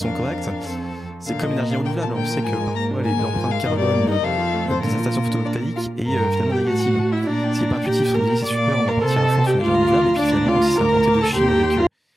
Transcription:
<<
  \new Staff \with { instrumentName = "Violin" } { \time 2/4 \key bes \major \tempo 4 = 102 f''4 r4 | f''16 ees''8 f''16 g''16 a''16 g''8 | aes''8 bes''8 aes''8. f''16 | ees''16 d''8 ees''16 f''8. c''16 |
bes'4. r8 | bes''16 g''16 bes''16 g''16 a''16 fis''16 a''16 fis''16 | bes''16 g''16 bes''16 g''16 bes''16 g''16 bes''16 g''16 | d''16 f''16 d''16 f''16 c''16 ees''16 c''16 ees''16 |
d'''16 bes''16 d'''16 bes''16 d'''16 bes''16 d'''16 bes''16 | d'''16 bes''16 d'''16 bes''16 c'''16 bes''16 c'''16 bes''16 | }
  \new Staff \with { instrumentName = "Violin" } { \time 2/4 \key bes \major bes'4 a'8 r8 | bes'2~ | bes'2 | bes'4 a'4 |
f'4 d''8 f''8 | bes''8. g''16 fis''8. e''16 | d''4 g''8 bes''8 | d'''8. bes''16 a''8. g''16 |
f''4 d''8 f''8 | bes''8. a''16 g''8. f''16 | }
  \new Staff \with { instrumentName = "Viola" } { \time 2/4 \key bes \major d'4 c'8. r16 | d16 f16 bes16 d'16 bes16 f16 d16 f16 | f16 aes16 bes16 d'16 bes16 aes16 f16 aes16 | ees16 g16 bes16 ees'16 c16 f16 a16 c'16 |
d16 f16 bes16 d'16 d'8 f'8 | bes'8. g'16 fis'8. e'16 | d'4 g'8 bes'8 | d''8. bes'16 a'8. g'16 |
f'4 d'8 f'8 | bes'8. a'16 g'8. f'16 | }
  \new Staff \with { instrumentName = "Cello" } { \clef bass \time 2/4 \key bes \major f,4 f,8 r8 | bes,2 | aes,2 | g,4 f,4 |
bes,4. r8 | g,4 a,4 | bes,4 bes,4 | bes,4 c4 |
d,4 d,4 | d,4 ees,4 | }
>>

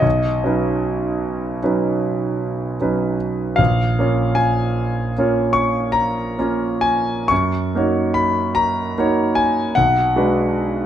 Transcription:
\new Staff \with { instrumentName = "Grand piano" } { \time 9/8 \key b \lydian \tempo 4. = 50 << { dis''1 r8 | eis''4 gis''4. cis'''8 ais''4 gis''8 | cis'''4 b''8 ais''4 gis''8 fis''4. | } \\ { b,,8 <fis cis' dis' b'>4. <fis cis' dis' b'>4. <fis cis' dis' b'>4 | ais,,8 <ais cis' eis' cis''>4. <ais cis' eis' cis''>4. <ais cis' eis' cis''>4 | fis,8 <ais dis' fis' cis''>4. <ais dis' fis' cis''>4 b,,8 <gis d' fis' b'>4 | } >> }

